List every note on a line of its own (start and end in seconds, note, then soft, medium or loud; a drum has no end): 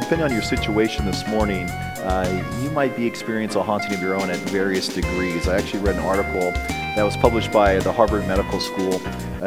0.00 0.55 D3 medium
0.00 2.76 F#3 medium
0.00 0.55 G#3 medium
0.00 0.59 G#3 medium
0.00 0.59 D4 medium
0.00 0.59 E4 medium
0.00 0.02 F#4 medium
0.00 0.42 F#4 medium
0.00 0.59 A#4 medium
0.00 0.02 B4 loud
0.00 0.42 B4 loud
0.00 0.30 G#5 loud
0.00 muted clean electric guitar stroke soft
0.00 snare loud
0.15 0.25 C#2 medium
0.15 0.28 F#4 medium
0.15 0.28 G#4 medium
0.15 0.29 D5 medium
0.29 0.39 E1 medium
0.29 0.89 F5 loud
0.29 open hi-hat medium
0.43 0.53 F1 medium
0.43 muted clean electric guitar stroke soft
0.43 closed hi-hat soft
0.56 0.77 F#1 loud
0.56 2.77 C#3 medium
0.56 1.07 A#3 medium
0.56 2.77 A#3 medium
0.56 1.07 C#4 medium
0.56 0.75 F4 medium
0.56 1.07 F4 medium
0.56 1.08 F#4 medium
0.56 0.70 A#4 medium
0.56 1.08 C#5 medium
0.56 0.69 C#5 medium
0.56 kick loud
0.56 closed hi-hat medium
0.71 muted clean electric guitar stroke soft
0.84 1.45 F#5 loud
0.84 muted clean electric guitar stroke soft
0.84 closed hi-hat medium
0.98 1.18 F#1 loud
0.98 1.11 F4 soft
0.98 1.12 A#4 medium
0.98 1.12 C#5 medium
0.98 kick medium
0.98 closed hi-hat soft
1.12 muted clean electric guitar stroke soft
1.12 snare loud
1.25 1.76 A#3 medium
1.25 1.77 C#4 medium
1.25 1.77 F4 medium
1.25 1.38 F4 medium
1.25 1.77 F#4 medium
1.25 1.39 A#4 medium
1.25 1.33 C5 medium
1.25 1.41 D#5 medium
1.25 snare soft
1.33 1.80 C#5 medium
1.40 1.60 F1 medium
1.40 1.54 F4 medium
1.40 1.53 A#4 medium
1.40 1.52 C#5 medium
1.40 1.72 F5 loud
1.40 kick medium
1.40 closed hi-hat medium
1.54 muted clean electric guitar stroke soft
1.54 closed hi-hat soft
1.67 1.88 F1 medium
1.67 1.97 F#5 loud
1.67 muted clean electric guitar stroke soft
1.67 closed hi-hat medium
1.81 muted clean electric guitar stroke medium
1.81 closed hi-hat soft
1.95 2.16 A#3 medium
1.95 2.16 C#4 medium
1.95 2.16 F4 medium
1.95 2.16 F#4 medium
1.95 2.17 C#5 medium
1.95 2.28 D#5 medium
1.95 closed hi-hat medium
2.09 muted clean electric guitar stroke soft
2.09 kick medium
2.09 snare soft
2.09 closed hi-hat soft
2.23 2.43 F#1 medium
2.23 2.64 A#3 medium
2.23 2.64 C#4 medium
2.23 2.64 F4 medium
2.23 2.64 F#4 medium
2.23 2.65 C#5 medium
2.23 2.43 F5 loud
2.23 muted clean electric guitar stroke soft
2.23 snare loud
2.37 2.50 F4 medium
2.37 2.51 A#4 medium
2.37 2.51 C#5 medium
2.37 2.81 C#5 medium
2.51 2.71 E1 medium
2.51 open hi-hat medium
2.65 muted clean electric guitar stroke soft
2.65 closed hi-hat soft
2.78 3.89 D#3 medium
2.78 3.89 G#3 medium
2.78 3.30 G#3 medium
2.78 3.30 C4 medium
2.78 2.97 D#4 medium
2.78 3.30 D#4 medium
2.78 3.89 F4 medium
2.78 3.30 F4 medium
2.78 2.93 G#4 medium
2.78 2.91 C5 medium
2.78 3.30 C5 medium
2.83 3.48 C5 medium
2.93 muted clean electric guitar stroke medium
3.07 muted clean electric guitar stroke soft
3.20 3.33 D#4 medium
3.20 3.34 G#4 medium
3.20 3.34 C5 medium
3.35 muted clean electric guitar stroke soft
3.48 3.91 G#3 loud
3.48 3.91 C4 loud
3.48 3.91 D#4 loud
3.48 3.61 D#4 medium
3.48 3.91 F4 medium
3.48 3.62 G#4 medium
3.48 3.91 C5 loud
3.48 3.64 D5 loud
3.62 3.77 D#4 medium
3.62 3.77 G#4 medium
3.62 3.75 C5 medium
3.76 4.71 F5 loud
3.76 muted clean electric guitar stroke soft
3.90 5.01 D3 medium
3.90 5.01 G#3 medium
3.90 5.01 C4 medium
3.90 5.01 G4 medium
3.90 muted clean electric guitar stroke soft
3.90 snare medium
4.04 4.17 G#3 medium
4.04 4.18 D4 medium
4.04 4.18 G4 medium
4.18 4.38 G#3 medium
4.18 4.38 C4 medium
4.18 4.39 D4 medium
4.18 4.39 G4 medium
4.18 4.39 A#4 medium
4.18 muted clean electric guitar stroke soft
4.18 snare medium
4.32 muted clean electric guitar stroke soft
4.32 snare medium
4.46 4.86 G#3 loud
4.46 4.87 C4 medium
4.46 4.87 D4 medium
4.46 4.87 G4 medium
4.46 4.87 A#4 loud
4.46 muted clean electric guitar stroke soft
4.46 snare medium
4.60 4.73 G#3 medium
4.60 4.73 D4 medium
4.60 4.74 G4 medium
4.75 snare loud
4.88 muted clean electric guitar stroke soft
4.88 snare medium
5.02 5.22 D#2 loud
5.02 7.23 F3 medium
5.02 5.52 G3 medium
5.02 5.53 C4 medium
5.02 7.23 C4 medium
5.02 5.53 D#4 medium
5.02 5.53 F4 medium
5.02 7.23 G4 loud
5.02 5.09 A4 medium
5.02 5.55 C5 loud
5.02 muted clean electric guitar stroke soft
5.02 kick loud
5.02 crash loud
5.09 5.56 A#4 medium
5.16 5.29 F4 medium
5.16 5.30 G4 medium
5.16 5.30 C5 medium
5.30 5.44 F4 medium
5.30 5.44 G4 medium
5.30 5.43 C5 medium
5.30 closed hi-hat medium
5.44 5.64 D#2 medium
5.44 muted clean electric guitar stroke medium
5.44 kick medium
5.44 snare soft
5.57 5.76 F4 medium
5.57 5.72 G4 loud
5.57 5.71 C5 medium
5.57 snare loud
5.57 closed hi-hat medium
5.71 5.81 G3 medium
5.71 5.81 C4 medium
5.71 5.82 D#4 medium
5.71 5.82 F4 medium
5.71 5.82 A#4 loud
5.71 muted clean electric guitar stroke soft
5.71 snare soft
5.86 6.05 D2 medium
5.86 6.66 G3 medium
5.86 6.66 C4 medium
5.86 6.66 D#4 medium
5.86 6.66 F4 medium
5.86 6.66 A#4 medium
5.86 6.16 D#5 loud
5.86 muted clean electric guitar stroke soft
5.86 kick loud
5.86 open hi-hat medium
5.99 6.12 F4 medium
5.99 6.13 G4 medium
5.99 6.14 C5 medium
6.13 6.33 D2 loud
6.13 6.31 F4 medium
6.13 6.27 G4 loud
6.13 6.26 C5 loud
6.13 6.70 F5 loud
6.13 closed hi-hat medium
6.27 muted clean electric guitar stroke medium
6.41 muted clean electric guitar stroke soft
6.41 closed hi-hat medium
6.55 6.68 F4 soft
6.55 6.68 G4 medium
6.55 6.69 C5 medium
6.55 kick medium
6.55 snare soft
6.69 6.89 D#2 medium
6.69 7.21 G5 loud
6.69 muted clean electric guitar stroke soft
6.69 snare loud
6.69 closed hi-hat medium
6.82 6.95 F4 medium
6.82 6.96 G4 medium
6.82 6.96 C5 medium
6.96 7.25 F#1 medium
6.96 7.25 G3 medium
6.96 7.25 C4 medium
6.96 7.25 D#4 medium
6.96 7.25 F4 medium
6.96 7.25 A#4 medium
6.96 muted clean electric guitar stroke soft
6.96 closed hi-hat medium
7.10 muted clean electric guitar stroke medium
7.24 7.44 G1 loud
7.24 9.40 D#3 medium
7.24 9.40 B3 medium
7.24 9.40 F4 medium
7.24 7.76 F5 loud
7.24 muted clean electric guitar stroke soft
7.24 kick loud
7.24 closed hi-hat medium
7.38 7.89 G3 medium
7.38 7.89 B3 medium
7.38 7.89 D#4 medium
7.38 7.50 D#4 medium
7.38 7.51 F4 medium
7.38 7.89 F4 medium
7.38 7.89 A#4 medium
7.38 7.52 B4 medium
7.51 7.66 D#4 medium
7.51 7.66 F4 medium
7.51 7.64 B4 medium
7.51 closed hi-hat medium
7.65 7.86 G1 loud
7.65 muted clean electric guitar stroke medium
7.65 kick medium
7.65 snare soft
7.75 7.82 D5 medium
7.79 7.98 D#4 medium
7.79 7.94 F4 loud
7.79 7.93 B4 medium
7.79 8.39 D#5 loud
7.79 snare loud
7.79 closed hi-hat medium
7.94 muted clean electric guitar stroke soft
8.07 8.28 F1 loud
8.07 8.28 G3 medium
8.07 8.28 B3 medium
8.07 8.28 D#4 medium
8.07 8.28 F4 medium
8.07 8.28 A#4 medium
8.07 muted clean electric guitar stroke soft
8.07 kick loud
8.07 open hi-hat medium
8.21 8.34 D#4 medium
8.21 8.35 F4 medium
8.21 8.35 B4 medium
8.35 8.56 A#1 medium
8.35 8.86 G3 medium
8.35 8.86 B3 medium
8.35 8.54 D#4 medium
8.35 8.86 D#4 medium
8.35 8.49 F4 loud
8.35 8.86 F4 medium
8.35 8.48 B4 loud
8.35 9.20 B4 medium
8.35 8.87 A#5 medium
8.35 kick medium
8.35 closed hi-hat medium
8.49 muted clean electric guitar stroke soft
8.49 snare soft
8.63 muted clean electric guitar stroke soft
8.63 closed hi-hat medium
8.77 8.89 D#4 medium
8.77 8.90 F4 medium
8.77 8.90 B4 medium
8.77 snare soft
8.90 muted clean electric guitar stroke soft
8.90 snare loud
8.90 closed hi-hat medium
9.04 9.20 B1 medium
9.04 9.35 G3 loud
9.04 9.35 B3 medium
9.04 9.35 D#4 medium
9.04 9.17 D#4 medium
9.04 9.18 F4 medium
9.04 9.36 F4 medium
9.04 9.36 A#4 loud
9.04 9.18 B4 medium
9.19 9.29 A#1 medium
9.19 muted clean electric guitar stroke soft
9.19 closed hi-hat medium
9.33 9.40 B1 medium
9.33 muted clean electric guitar stroke soft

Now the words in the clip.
depending on your situation this morning, uh, you might be experiencing a haunting of your own at various degrees. I actually read an article that was published by the Harvard Medical School uh,